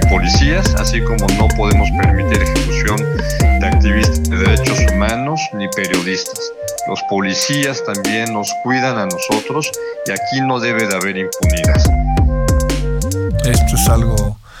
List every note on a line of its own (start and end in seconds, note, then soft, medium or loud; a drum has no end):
0.02 0.25 F1 loud
0.02 0.21 F5 loud
0.02 kick loud
0.02 closed hi-hat medium
0.23 0.34 C2 loud
0.23 0.43 G5 medium
0.34 0.64 F1 loud
0.34 kick loud
0.44 0.94 C5 medium
0.65 1.37 F1 loud
0.65 kick medium
0.65 cross-stick loud
0.65 closed hi-hat medium
0.77 closed hi-hat medium
0.87 closed hi-hat medium
0.98 1.17 A#4 medium
1.19 1.28 C5 medium
1.19 closed hi-hat medium
1.28 1.68 F5 medium
1.28 snare loud
1.28 closed hi-hat medium
1.40 1.70 F1 loud
1.40 kick medium
1.50 cross-stick medium
1.50 closed hi-hat medium
1.71 1.94 G1 loud
1.71 1.91 F5 medium
1.71 kick loud
1.71 closed hi-hat medium
1.92 2.03 G2 loud
1.92 2.11 G5 medium
2.03 2.26 G2 loud
2.03 kick loud
2.13 2.64 C5 medium
2.24 2.34 D2 loud
2.34 2.89 G1 loud
2.34 kick medium
2.34 cross-stick loud
2.34 closed hi-hat medium
2.46 closed hi-hat medium
2.56 snare loud
2.56 closed hi-hat medium
2.67 2.86 A#4 medium
2.88 3.16 D3 loud
2.88 2.97 C5 medium
2.88 closed hi-hat medium
2.98 3.17 A#4 medium
2.98 closed hi-hat medium
3.14 3.39 G1 loud
3.19 3.38 D5 medium
3.19 cross-stick loud
3.30 closed hi-hat medium
3.40 3.63 C2 loud
3.40 3.60 F5 loud
3.40 kick loud
3.40 closed hi-hat medium
3.61 3.72 D2 loud
3.61 3.80 G5 medium
3.72 4.02 C2 loud
3.72 kick loud
3.82 4.12 C5 medium
4.03 4.44 D#2 loud
4.03 kick medium
4.03 cross-stick loud
4.03 closed hi-hat medium
4.15 closed hi-hat medium
4.25 closed hi-hat medium
4.36 4.55 A#4 medium
4.46 4.77 C3 loud
4.46 kick loud
4.57 4.66 C5 medium
4.57 closed hi-hat medium
4.66 5.07 D#5 medium
4.66 snare loud
4.66 closed hi-hat medium
4.78 5.08 C2 loud
4.78 kick medium
4.88 cross-stick loud
4.88 closed hi-hat medium
5.09 5.29 F5 loud
5.09 closed hi-hat medium
5.30 5.49 G5 medium
5.50 6.01 C5 medium
5.72 closed hi-hat medium
5.84 closed hi-hat medium
5.94 snare loud
5.94 closed hi-hat medium
6.05 6.24 A#4 medium
6.26 6.35 C5 medium
6.26 closed hi-hat medium
6.36 6.55 A#4 medium
6.36 closed hi-hat medium
6.57 6.76 D5 medium
6.68 closed hi-hat medium
6.78 6.97 F5 loud
6.78 closed hi-hat medium
7.00 7.19 G5 medium
7.20 7.70 C5 medium
7.41 closed hi-hat medium
7.53 closed hi-hat medium
7.63 closed hi-hat medium
7.74 7.93 A#4 medium
7.95 8.04 C5 medium
7.95 closed hi-hat medium
8.04 8.44 F5 medium
8.04 snare loud
8.04 closed hi-hat medium
8.26 closed hi-hat medium
8.47 8.67 F5 medium
8.47 closed hi-hat medium
8.68 8.87 G5 medium
8.89 9.40 C5 medium
9.11 closed hi-hat medium
9.22 closed hi-hat medium
9.32 snare loud
9.32 closed hi-hat medium
9.43 9.62 A#4 medium
9.64 9.73 C5 medium
9.64 closed hi-hat medium
9.74 9.93 A#4 medium
9.74 closed hi-hat medium
9.95 10.14 D5 medium
10.06 closed hi-hat medium
10.16 10.36 F5 loud
10.16 closed hi-hat medium
10.37 10.57 G5 medium
10.58 10.88 C5 medium
10.79 closed hi-hat medium
10.91 closed hi-hat medium
11.01 closed hi-hat medium
11.12 11.31 A#4 medium
11.33 11.42 C5 medium
11.33 closed hi-hat medium
11.43 11.83 D#5 medium
11.43 kick medium
11.43 closed hi-hat medium
11.50 closed hi-hat medium
11.57 closed hi-hat medium
11.64 kick medium
11.64 closed hi-hat medium
11.75 kick medium
11.85 12.16 G1 loud
11.85 12.05 F5 medium
11.85 kick loud
11.85 closed hi-hat medium
12.06 12.25 G5 medium
12.17 12.40 G1 loud
12.17 kick loud
12.26 12.77 C5 medium
12.39 12.48 F1 loud
12.48 13.03 G1 loud
12.48 kick medium
12.48 closed hi-hat medium
12.60 closed hi-hat medium
12.70 snare loud
12.70 closed hi-hat medium
12.81 13.00 A#4 medium
13.02 13.30 G2 loud
13.02 13.11 C5 medium
13.02 closed hi-hat medium
13.11 13.31 A#4 medium
13.11 closed hi-hat medium
13.28 13.53 G1 loud
13.33 13.52 D5 medium
13.44 closed hi-hat medium
13.54 13.77 F1 loud
13.54 13.73 F5 loud
13.54 kick loud
13.54 closed hi-hat medium
13.75 13.86 C2 loud
13.75 13.95 G5 medium
13.86 14.29 F1 loud
13.86 kick medium
13.96 14.29 C5 medium
14.18 closed hi-hat medium